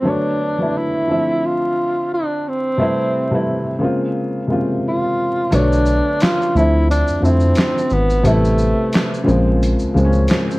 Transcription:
Already playing: tenor saxophone C4
0.03 upright piano D3 F#3 A3 B3
0.07 tenor saxophone D4, upright piano C#5
0.58 upright piano D3 F#3 A3 B3
0.62 upright piano E4
0.78 tenor saxophone E4
1.07 upright piano D3 F3 A3 C4
1.12 upright piano E5
1.46 tenor saxophone F4
2.14 tenor saxophone D4
2.49 tenor saxophone C4
2.78 upright piano C3 G3 A3 B4
2.82 upright piano E4
3.31 upright piano C3 G3 A3 E4 B4
3.79 upright piano C#3 G#3 A#3 C4
3.83 upright piano F4
4.47 upright piano C3 G#3 A#3 C4
4.52 upright piano C#3 F4
4.88 tenor saxophone F4
5.51 tine electric piano B1, upright piano D3 F#3 A3 B3, closed hi-hat, shaker
5.55 tenor saxophone D4, upright piano C#5
5.73 shaker
5.86 shaker
6.21 tenor saxophone F4, snare, clap, closed hi-hat, shaker
6.42 shaker
6.55 tine electric piano D2, upright piano D3 F3 A3 C4 E4, tenor saxophone E4, shaker
6.91 tenor saxophone D4, closed hi-hat, shaker
7.08 tine electric piano F2, shaker
7.20 tine electric piano F2, upright piano D3 F3 A3 C4, tenor saxophone C4
7.25 upright piano E4, shaker
7.40 shaker
7.55 snare, clap, closed hi-hat, shaker
7.78 shaker
7.90 tine electric piano G#1, tenor saxophone B3, shaker
8.10 shaker
8.23 tine electric piano A1, upright piano C3 G3 A3 B3, closed hi-hat, shaker
8.27 tenor saxophone A3, upright piano E4
8.45 shaker
8.58 shaker
8.93 snare, clap, closed hi-hat, shaker
9.14 shaker
9.24 upright piano C#3 F3 G#3 A#3
9.28 tine electric piano A#1, upright piano C4, shaker
9.63 closed hi-hat, shaker
9.79 tine electric piano C#2, shaker
9.94 tine electric piano C#2, upright piano C#3 F3 G#3 A#3 C4, shaker
10.05 upright piano C#4
10.13 shaker
10.28 tenor saxophone C4, snare, clap, closed hi-hat, shaker
10.51 shaker

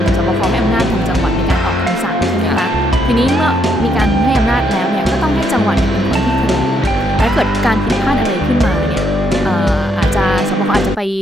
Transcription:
Already playing: fingered electric bass G2, overdriven electric guitar C3 E3 G3 C4 E4, string machine G3 C4 E4 C5, electric slide guitar C5
0.06 kick, ride, cowbell
0.43 fingered electric bass B1, lead electric guitar D4 A#4, ride, cowbell
0.79 fingered electric bass A1, lead electric guitar D4 A#4, snare, ride, cowbell
1.14 fingered electric bass G1, kick, ride
1.18 lead electric guitar A4
1.49 overdriven electric guitar F2 C3 F3 A3 C4 F4, fingered electric bass F2, string machine A3 C4 F4 C5, kick, cowbell, crash
1.86 electric slide guitar F5, snare, ride, cowbell
2.21 fingered electric bass F2, snare, ride
2.57 overdriven electric guitar F2 C3 F3 A3 C4 F4, electric slide guitar A5, ride, cowbell
2.74 fingered electric bass C2
2.93 electric slide guitar B5, kick, ride, cowbell
3.26 fingered electric bass F2, electric slide guitar A5, ride, cowbell
3.64 snare, ride, cowbell
3.80 fingered electric bass D2, electric slide guitar G5
3.99 electric slide guitar G5, kick, ride
4.33 fingered electric bass C2, overdriven electric guitar C3 E3 G3 C4, string machine G3 C4 E4 C5, kick, ride, cowbell
4.37 overdriven electric guitar E4
4.71 ride, cowbell
5.05 fingered electric bass C2, snare, ride
5.40 overdriven electric guitar C3 E3 G3 C4 E4, ride
5.57 fingered electric bass G2
5.77 kick, ride, cowbell
6.11 fingered electric bass C2, ride, cowbell
6.15 electric slide guitar A5
6.49 snare, ride, cowbell
6.63 fingered electric bass C3
6.81 fingered electric bass G1, overdriven electric guitar G2 D3 G3 B3 D4 G4, string machine G3 B3 D4 B4, kick, ride
6.87 electric slide guitar G5
7.19 electric slide guitar B5, kick, cowbell, crash
7.55 ride, cowbell
7.88 fingered electric bass G1, overdriven electric guitar G2 D3 G3 B3 D4, snare, ride
7.92 overdriven electric guitar G4, electric slide guitar G5
8.25 ride, cowbell
8.41 fingered electric bass D2
8.60 electric slide guitar D5, kick, ride, cowbell
8.96 fingered electric bass G1, ride, cowbell
9.31 electric slide guitar D5, snare, ride, cowbell
9.48 fingered electric bass G2
9.67 kick, ride
10.02 fingered electric bass G1, overdriven electric guitar G2 D3 G3 B3 D4 G4, string machine G3 B3 D4 B4, electric slide guitar B4, kick, ride, cowbell
10.38 ride, cowbell
10.74 fingered electric bass G1, snare, ride

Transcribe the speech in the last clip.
สบคให้อำนาจทางจังหวัดในการออกคำสั่งใช่ไหมคะค่ะทีนี้เมื่อมีการให้อำนาจแล้วเนี่ยก็ต้องให้จังหวัดเนี่ยเป็นคนที่แถลงแต่เกิดการผิดพลาดอะไรขึ้นมาเนี่ยเอ่ออาจจะสบคอาจจะไป